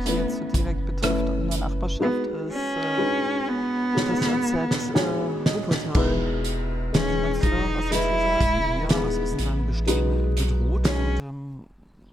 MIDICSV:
0, 0, Header, 1, 5, 480
1, 0, Start_track
1, 0, Tempo, 980392
1, 981, Time_signature, 4, 2, 24, 8
1, 5483, End_track
2, 0, Start_track
2, 0, Title_t, "Felt piano"
2, 0, Program_c, 0, 0
2, 0, Control_c, 0, 64, 127
2, 0, Note_on_c, 0, 52, 63
2, 0, Note_on_c, 0, 57, 69
2, 0, Note_on_c, 0, 61, 62
2, 0, Note_on_c, 0, 64, 57
2, 0, Note_on_c, 0, 71, 70
2, 25, Note_off_c, 0, 57, 0
2, 25, Note_on_c, 0, 57, 66
2, 30, Note_off_c, 0, 61, 0
2, 30, Note_on_c, 0, 61, 56
2, 32, Note_off_c, 0, 64, 0
2, 32, Note_on_c, 0, 64, 53
2, 36, Note_off_c, 0, 71, 0
2, 36, Note_on_c, 0, 71, 74
2, 479, Note_off_c, 0, 57, 0
2, 481, Note_off_c, 0, 61, 0
2, 482, Note_off_c, 0, 64, 0
2, 484, Note_off_c, 0, 71, 0
2, 500, Note_on_c, 0, 57, 82
2, 503, Note_on_c, 0, 61, 77
2, 506, Note_on_c, 0, 64, 71
2, 509, Note_on_c, 0, 71, 81
2, 955, Note_off_c, 0, 57, 0
2, 956, Note_off_c, 0, 61, 0
2, 958, Note_off_c, 0, 64, 0
2, 959, Note_off_c, 0, 71, 0
2, 977, Note_on_c, 0, 56, 67
2, 979, Note_on_c, 0, 63, 57
2, 982, Note_on_c, 0, 66, 57
2, 986, Note_on_c, 0, 71, 76
2, 987, Control_c, 0, 64, 0
2, 991, Note_off_c, 0, 52, 0
2, 1079, Control_c, 0, 64, 127
2, 1432, Note_off_c, 0, 56, 0
2, 1433, Note_off_c, 0, 63, 0
2, 1435, Note_off_c, 0, 66, 0
2, 1436, Note_off_c, 0, 71, 0
2, 1454, Note_on_c, 0, 56, 72
2, 1455, Note_on_c, 0, 62, 55
2, 1459, Note_on_c, 0, 66, 67
2, 1461, Note_on_c, 0, 71, 79
2, 1487, Note_on_c, 0, 63, 63
2, 1488, Note_off_c, 0, 62, 0
2, 1912, Note_off_c, 0, 56, 0
2, 1914, Note_off_c, 0, 66, 0
2, 1915, Note_off_c, 0, 71, 0
2, 1928, Note_off_c, 0, 63, 0
2, 1933, Note_on_c, 0, 56, 66
2, 1937, Note_on_c, 0, 63, 65
2, 1941, Note_on_c, 0, 66, 55
2, 1943, Note_on_c, 0, 73, 63
2, 2398, Note_off_c, 0, 56, 0
2, 2400, Note_off_c, 0, 63, 0
2, 2402, Note_off_c, 0, 66, 0
2, 2403, Note_off_c, 0, 73, 0
2, 2419, Note_on_c, 0, 56, 85
2, 2423, Note_on_c, 0, 63, 76
2, 2424, Note_on_c, 0, 80, 76
2, 2425, Note_on_c, 0, 66, 74
2, 2430, Note_on_c, 0, 73, 95
2, 2653, Note_off_c, 0, 80, 0
2, 2671, Note_on_c, 0, 75, 70
2, 2886, Note_off_c, 0, 56, 0
2, 2888, Note_off_c, 0, 63, 0
2, 2889, Note_off_c, 0, 66, 0
2, 2892, Note_off_c, 0, 73, 0
2, 2897, Note_off_c, 0, 75, 0
2, 2912, Note_on_c, 0, 56, 86
2, 2915, Note_on_c, 0, 63, 73
2, 2916, Note_on_c, 0, 47, 74
2, 2917, Note_on_c, 0, 64, 73
2, 2918, Control_c, 0, 64, 0
2, 2921, Note_on_c, 0, 71, 92
2, 3002, Control_c, 0, 64, 127
2, 3372, Note_off_c, 0, 56, 0
2, 3373, Note_off_c, 0, 63, 0
2, 3375, Note_off_c, 0, 64, 0
2, 3377, Note_off_c, 0, 71, 0
2, 3392, Note_on_c, 0, 56, 67
2, 3395, Note_on_c, 0, 63, 61
2, 3398, Note_on_c, 0, 52, 65
2, 3403, Note_on_c, 0, 68, 74
2, 3620, Note_off_c, 0, 47, 0
2, 3851, Note_off_c, 0, 56, 0
2, 3852, Note_off_c, 0, 63, 0
2, 3854, Note_off_c, 0, 52, 0
2, 3856, Note_off_c, 0, 68, 0
2, 3873, Note_on_c, 0, 56, 57
2, 3877, Note_on_c, 0, 75, 57
2, 3880, Note_on_c, 0, 64, 56
2, 3884, Note_on_c, 0, 71, 75
2, 4330, Note_off_c, 0, 56, 0
2, 4332, Note_off_c, 0, 75, 0
2, 4333, Note_off_c, 0, 64, 0
2, 4336, Note_off_c, 0, 71, 0
2, 4351, Note_on_c, 0, 56, 69
2, 4354, Note_on_c, 0, 63, 64
2, 4358, Note_on_c, 0, 64, 60
2, 4361, Note_on_c, 0, 68, 76
2, 4809, Note_off_c, 0, 56, 0
2, 4810, Note_off_c, 0, 63, 0
2, 4812, Note_off_c, 0, 64, 0
2, 4814, Note_off_c, 0, 68, 0
2, 4831, Note_on_c, 0, 56, 76
2, 4834, Note_on_c, 0, 63, 76
2, 4837, Note_on_c, 0, 66, 76
2, 4840, Control_c, 0, 64, 0
2, 4842, Note_on_c, 0, 71, 92
2, 4940, Control_c, 0, 64, 127
2, 5285, Note_off_c, 0, 56, 0
2, 5286, Note_off_c, 0, 63, 0
2, 5288, Note_off_c, 0, 66, 0
2, 5290, Note_off_c, 0, 71, 0
2, 5308, Note_on_c, 0, 56, 69
2, 5312, Note_on_c, 0, 63, 62
2, 5315, Note_on_c, 0, 66, 61
2, 5319, Note_on_c, 0, 73, 78
2, 5483, Note_off_c, 0, 56, 0
2, 5483, Note_off_c, 0, 63, 0
2, 5483, Note_off_c, 0, 66, 0
2, 5483, Note_off_c, 0, 73, 0
2, 5483, End_track
3, 0, Start_track
3, 0, Title_t, "Cello"
3, 0, Program_c, 1, 42
3, 0, Note_on_c, 1, 59, 70
3, 271, Note_off_c, 1, 59, 0
3, 991, Note_on_c, 1, 59, 86
3, 1089, Note_off_c, 1, 59, 0
3, 1231, Note_on_c, 1, 61, 99
3, 1704, Note_on_c, 1, 59, 96
3, 1711, Note_off_c, 1, 61, 0
3, 2674, Note_off_c, 1, 59, 0
3, 3406, Note_on_c, 1, 61, 88
3, 3626, Note_off_c, 1, 61, 0
3, 3639, Note_on_c, 1, 63, 91
3, 3872, Note_on_c, 1, 64, 118
3, 3880, Note_off_c, 1, 63, 0
3, 4354, Note_off_c, 1, 64, 0
3, 4360, Note_on_c, 1, 59, 75
3, 4698, Note_off_c, 1, 59, 0
3, 5315, Note_on_c, 1, 61, 80
3, 5483, Note_off_c, 1, 61, 0
3, 5483, End_track
4, 0, Start_track
4, 0, Title_t, "Sub bass"
4, 0, Program_c, 2, 38
4, 0, Note_on_c, 2, 28, 81
4, 128, Note_off_c, 2, 28, 0
4, 266, Note_on_c, 2, 30, 78
4, 961, Note_off_c, 2, 30, 0
4, 2914, Note_on_c, 2, 28, 103
4, 3619, Note_off_c, 2, 28, 0
4, 3638, Note_on_c, 2, 28, 89
4, 4096, Note_off_c, 2, 28, 0
4, 4115, Note_on_c, 2, 27, 95
4, 4576, Note_off_c, 2, 27, 0
4, 4599, Note_on_c, 2, 33, 87
4, 4837, Note_on_c, 2, 35, 88
4, 4844, Note_off_c, 2, 33, 0
4, 5483, Note_off_c, 2, 35, 0
4, 5483, End_track
5, 0, Start_track
5, 0, Title_t, "Drums"
5, 29, Note_on_c, 9, 42, 77
5, 32, Note_on_c, 9, 37, 30
5, 78, Note_off_c, 9, 42, 0
5, 81, Note_off_c, 9, 37, 0
5, 265, Note_on_c, 9, 36, 78
5, 267, Note_on_c, 9, 42, 69
5, 314, Note_off_c, 9, 36, 0
5, 316, Note_off_c, 9, 42, 0
5, 502, Note_on_c, 9, 42, 76
5, 508, Note_on_c, 9, 37, 91
5, 551, Note_off_c, 9, 42, 0
5, 557, Note_off_c, 9, 37, 0
5, 740, Note_on_c, 9, 42, 68
5, 789, Note_off_c, 9, 42, 0
5, 1944, Note_on_c, 9, 38, 54
5, 1993, Note_off_c, 9, 38, 0
5, 2063, Note_on_c, 9, 38, 50
5, 2112, Note_off_c, 9, 38, 0
5, 2306, Note_on_c, 9, 38, 58
5, 2355, Note_off_c, 9, 38, 0
5, 2428, Note_on_c, 9, 38, 79
5, 2477, Note_off_c, 9, 38, 0
5, 2673, Note_on_c, 9, 38, 95
5, 2722, Note_off_c, 9, 38, 0
5, 2796, Note_on_c, 9, 38, 84
5, 2844, Note_off_c, 9, 38, 0
5, 2911, Note_on_c, 9, 49, 86
5, 2913, Note_on_c, 9, 36, 113
5, 2960, Note_off_c, 9, 49, 0
5, 2962, Note_off_c, 9, 36, 0
5, 3156, Note_on_c, 9, 42, 66
5, 3205, Note_off_c, 9, 42, 0
5, 3399, Note_on_c, 9, 42, 71
5, 3401, Note_on_c, 9, 38, 96
5, 3448, Note_off_c, 9, 42, 0
5, 3450, Note_off_c, 9, 38, 0
5, 3637, Note_on_c, 9, 42, 71
5, 3638, Note_on_c, 9, 36, 84
5, 3686, Note_off_c, 9, 42, 0
5, 3687, Note_off_c, 9, 36, 0
5, 3878, Note_on_c, 9, 42, 78
5, 3881, Note_on_c, 9, 38, 34
5, 3927, Note_off_c, 9, 42, 0
5, 3929, Note_off_c, 9, 38, 0
5, 4115, Note_on_c, 9, 36, 86
5, 4118, Note_on_c, 9, 42, 74
5, 4164, Note_off_c, 9, 36, 0
5, 4167, Note_off_c, 9, 42, 0
5, 4354, Note_on_c, 9, 42, 80
5, 4360, Note_on_c, 9, 38, 104
5, 4403, Note_off_c, 9, 42, 0
5, 4409, Note_off_c, 9, 38, 0
5, 4595, Note_on_c, 9, 42, 75
5, 4644, Note_off_c, 9, 42, 0
5, 4835, Note_on_c, 9, 42, 94
5, 4884, Note_off_c, 9, 42, 0
5, 5076, Note_on_c, 9, 42, 71
5, 5125, Note_off_c, 9, 42, 0
5, 5311, Note_on_c, 9, 42, 78
5, 5313, Note_on_c, 9, 38, 88
5, 5360, Note_off_c, 9, 42, 0
5, 5362, Note_off_c, 9, 38, 0
5, 5483, End_track
0, 0, End_of_file